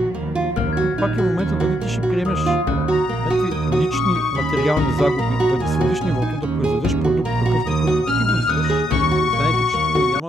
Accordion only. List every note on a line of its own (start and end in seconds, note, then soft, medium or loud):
2.90 3.33 A#5 medium
3.30 3.69 D#6 medium
3.72 3.93 D#6 loud
3.92 4.36 C#6 loud
4.35 4.78 B5 loud
4.78 4.99 A#5 medium
4.97 5.19 B5 medium
5.18 5.61 A#5 medium
5.60 6.39 G#5 medium
7.25 7.67 A#5 medium
7.66 8.09 D#6 loud
8.07 8.50 F6 loud
8.47 8.91 D#6 loud
8.91 10.20 C#6 loud